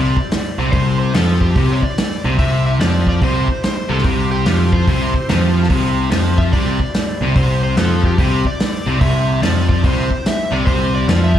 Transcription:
Already playing: C2 C3 E4 G4 C5 D5
0.17 kick
0.31 snare, open hi-hat
0.58 C2 C3
0.72 C2 C3 C5, kick, open hi-hat
0.99 C5
1.14 F2 F3 A4, snare, open hi-hat
1.41 G4, kick
1.55 C2 C3, kick, open hi-hat
1.73 C#5
1.83 D5, kick
1.98 snare, open hi-hat
2.24 C2 C3
2.38 C2 C3 E4 G4 C5 E5, kick, open hi-hat
2.66 E5
2.80 F2 F3 D5, snare, open hi-hat
3.07 D5, kick
3.22 C2 C3 C5, kick, open hi-hat
3.48 kick
3.63 C5, snare, open hi-hat
3.89 C2 C3 A4
3.98 snare
4.04 C2 C3 G4, kick, open hi-hat
4.32 G4
4.46 F2 F3, snare, open hi-hat
4.72 C5, kick
4.87 C2 C3, kick, open hi-hat
5.14 kick
5.29 F2 F3, snare, open hi-hat
5.63 snare
5.70 C2 C3 F4 G#4 C#5, kick, open hi-hat
5.83 E4 G4 C5
6.11 F2 F3, snare, open hi-hat
6.38 E5, kick
6.53 C2 C3 D5, kick, open hi-hat
6.80 kick
6.94 snare, open hi-hat
7.21 C2 C3
7.36 C2 C3 C5, kick, open hi-hat
7.64 C5
7.77 F2 F3 A4, snare, open hi-hat
8.04 G4, kick
8.18 C2 C3 G4, kick, open hi-hat
8.45 D5, kick
8.60 snare, open hi-hat
8.86 C2 C3
9.00 C2 C3 C4 E4 G4 E5, kick, open hi-hat
9.42 F2 F3 D5, snare, open hi-hat
9.69 D5, kick
9.84 C2 C3 C5, kick, open hi-hat
10.11 kick
10.26 E5, snare, open hi-hat
10.51 C2 C3 D5
10.66 C2 C3 C5, kick, open hi-hat
10.95 D5
11.08 F2 F3, snare, open hi-hat
11.24 E5
11.35 kick

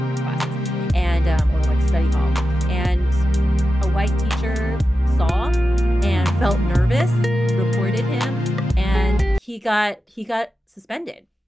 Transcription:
Already playing: C3 D#3 G3 A#3 C4 G4
0.17 closed hi-hat
0.41 clap, closed hi-hat
0.66 closed hi-hat
0.90 C2, kick, closed hi-hat
1.39 C2, kick, closed hi-hat
1.63 closed hi-hat
1.88 closed hi-hat
2.12 closed hi-hat
2.36 clap, closed hi-hat
2.61 closed hi-hat
2.85 C2, kick, closed hi-hat
3.34 closed hi-hat
3.59 closed hi-hat
3.83 closed hi-hat
4.07 closed hi-hat
4.19 closed hi-hat
4.31 clap, closed hi-hat
4.56 closed hi-hat
4.80 C2, kick, closed hi-hat
5.29 A#1 D3 F3 G#3 A#3 F4, kick, closed hi-hat
5.54 closed hi-hat
5.78 closed hi-hat
6.02 F2, closed hi-hat
6.27 clap, closed hi-hat
6.39 A#1
6.51 closed hi-hat
6.75 A#2, kick, closed hi-hat
7.00 cross-stick
7.24 C4 A#4, closed hi-hat
7.49 closed hi-hat
7.73 closed hi-hat
7.97 closed hi-hat
8.21 clap, closed hi-hat
8.46 closed hi-hat
8.58 cross-stick
8.70 A#1, kick, closed hi-hat
8.95 G#4
9.19 G1 G4, kick, closed hi-hat

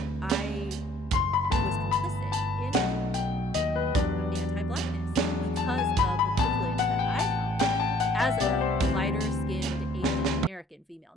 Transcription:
Already playing: D2 E3 G3 C4
0.30 snare, closed hi-hat
0.71 closed hi-hat
1.11 F#1 C6, kick, closed hi-hat
1.33 B5
1.45 B5
1.50 G1 E3 A3 B3 A5, kick, closed hi-hat
1.91 B5, closed hi-hat
2.32 A5, closed hi-hat
2.73 B1 F#3 A3 D#4 F#5, snare, closed hi-hat
3.14 G5, closed hi-hat
3.54 D#2 D#5, closed hi-hat
3.76 B4
3.94 E2 F#3 G3 D4 D5, kick, closed hi-hat
4.35 closed hi-hat
4.76 snare, closed hi-hat
5.16 E2 F#3 G#3 D4, snare, closed hi-hat
5.56 A5, closed hi-hat
5.78 G#5
5.97 G#1 B5, kick, closed hi-hat
6.19 B5
6.37 A1 C3 G3 B3 A5, kick, closed hi-hat
6.78 F#5, closed hi-hat
6.99 G5
7.19 A5, closed hi-hat
7.59 G5, snare, closed hi-hat
7.80 A5
8.00 F#5, closed hi-hat
8.20 E5
8.40 C2 C3 G3 B3 D5, closed hi-hat
8.61 C5
8.80 D2 E3 G3 C4, kick, closed hi-hat
9.21 closed hi-hat
9.62 snare, closed hi-hat
10.02 D2 E3 G3 C4, snare
10.25 snare
10.43 high tom

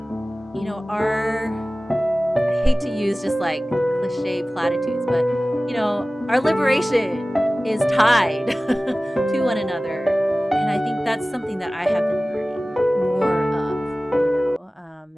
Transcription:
Already playing: D2 G4
0.10 A2
0.54 G3
1.00 D2 A4
1.45 A2
1.90 F#3 E5
2.35 B2 D5
2.81 D4
3.26 D4 C5
3.71 F#3 B4
4.17 D4
4.63 D4 C5
4.87 B3
5.08 B2 B4
5.31 B3
5.52 D4
5.75 B3
5.98 D4
6.20 B3
6.44 G3 A4
6.67 B3
6.89 D4
7.12 B3
7.35 D4 E5
7.57 B3
7.79 C3 D5
8.02 E4
8.24 G4
8.47 E4
8.70 G4
8.93 E4
9.16 G3 C5
9.38 E4
9.61 G4
9.84 E4
10.06 G4 D5
10.28 E4
10.51 D3 F#5
10.74 F#4
10.98 A4
11.19 F#4
11.43 A4
11.65 F#4
11.86 A3 D5
12.11 F#4
12.34 A4
12.56 F#4
12.76 A4 B4
13.01 F#4
13.21 D2 D3 A4
13.69 F#4
14.12 D4 B4

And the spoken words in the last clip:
you know, our, I hate to use just like cliche platitudes, but you know, our liberation is tied to one another. And I think that's something that I have been learning more of, you know, um,